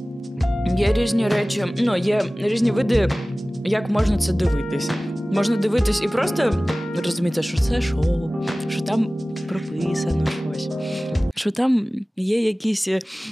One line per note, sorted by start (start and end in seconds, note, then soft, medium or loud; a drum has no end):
0.00 0.37 C#3 medium
0.00 0.43 G#3 medium
0.00 0.41 A#3 medium
0.00 0.43 C4 medium
0.00 0.42 F4 loud
0.24 shaker medium
0.37 0.84 C#3 medium
0.37 0.85 G3 medium
0.37 0.86 A#3 medium
0.37 kick loud
0.37 closed hi-hat medium
0.37 shaker medium
0.41 0.82 A#1 loud
0.41 0.87 C4 medium
0.41 0.88 F4 medium
0.41 0.83 F5 medium
0.68 shaker soft
0.86 3.35 C#5 medium
0.86 kick medium
0.86 shaker medium
1.10 1.14 C3 medium
1.10 2.13 G3 medium
1.10 2.14 A#3 medium
1.16 2.15 C3 medium
1.16 2.16 C#3 medium
1.16 2.16 G4 medium
1.31 snare loud
1.31 clap medium
1.31 closed hi-hat medium
1.31 shaker medium
1.58 shaker soft
1.76 shaker medium
2.02 shaker soft
2.20 closed hi-hat medium
2.20 shaker medium
2.49 shaker soft
2.61 3.52 C#3 medium
2.61 3.53 G3 medium
2.61 3.54 A#3 medium
2.61 shaker soft
2.67 3.55 C3 medium
2.67 3.56 F4 loud
2.93 3.09 C#2 medium
2.93 shaker soft
3.10 snare loud
3.10 clap medium
3.10 closed hi-hat medium
3.10 shaker medium
3.37 shaker medium
3.54 shaker soft
3.96 4.40 D#2 loud
3.96 4.42 D#3 medium
3.96 4.43 G#3 medium
3.96 4.44 A#3 medium
3.96 kick loud
3.96 closed hi-hat medium
3.96 shaker medium
4.02 4.45 C#4 medium
4.02 4.46 F4 medium
4.27 shaker soft
4.44 4.86 A#4 medium
4.44 kick medium
4.44 shaker medium
4.68 5.70 D#3 medium
4.68 5.71 G#3 medium
4.68 5.72 A#3 medium
4.74 5.73 C#4 medium
4.74 4.79 E4 medium
4.82 5.77 F4 medium
4.89 snare loud
4.89 clap medium
4.89 closed hi-hat medium
4.89 shaker medium
5.16 shaker soft
5.34 5.60 A#4 medium
5.34 shaker medium
5.61 shaker soft
5.78 6.20 G#4 medium
5.78 kick loud
5.78 closed hi-hat medium
5.78 shaker medium
6.07 shaker soft
6.19 7.10 D#3 medium
6.19 7.11 G#3 medium
6.19 7.12 A#3 medium
6.19 shaker soft
6.25 7.13 C#4 medium
6.25 7.14 F4 medium
6.25 6.65 G#4 medium
6.51 6.67 F2 medium
6.51 shaker soft
6.68 7.10 A#4 medium
6.68 snare loud
6.68 clap medium
6.68 closed hi-hat medium
6.68 shaker medium
6.96 shaker medium
7.12 shaker soft
7.54 8.00 D#3 medium
7.54 8.01 G3 medium
7.54 8.02 A#3 medium
7.54 kick loud
7.58 7.99 C2 loud
7.58 8.03 C4 medium
7.58 8.04 G4 loud
7.58 closed hi-hat medium
7.58 shaker medium
7.85 shaker soft
8.03 kick medium
8.03 shaker medium
8.26 9.29 D#3 medium
8.26 9.30 G3 medium
8.26 9.31 A#3 medium
8.32 9.32 C4 medium
8.32 9.32 G4 loud
8.47 snare loud
8.47 clap medium
8.47 closed hi-hat medium
8.47 shaker medium
8.74 shaker soft
8.92 shaker medium
9.19 shaker soft
9.36 closed hi-hat medium
9.36 shaker medium
9.65 shaker soft
9.78 10.69 D#3 medium
9.78 10.70 G3 medium
9.78 10.71 A#3 medium
9.78 shaker soft
9.84 10.72 C4 medium
9.84 10.73 G4 loud
10.09 10.25 D#2 medium
10.09 shaker soft
10.26 snare loud
10.26 clap medium
10.26 closed hi-hat medium
10.26 shaker medium
10.54 10.70 C5 medium
10.54 shaker medium
10.70 10.98 C5 medium
10.70 10.97 D#5 medium
10.70 shaker soft
10.99 11.31 C5 medium
11.12 11.31 D#3 medium
11.12 11.31 G3 medium
11.12 11.31 A3 medium
11.12 kick loud
11.12 closed hi-hat medium
11.12 shaker medium
11.16 11.31 F1 loud
11.16 11.31 C4 medium
11.16 11.31 F4 medium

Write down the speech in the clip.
Є різні речі, ну, є різні види, як можна це дивитись. Можна дивитись і просто розуміти, що це шоу, що там прописано щось, що там є якісь е,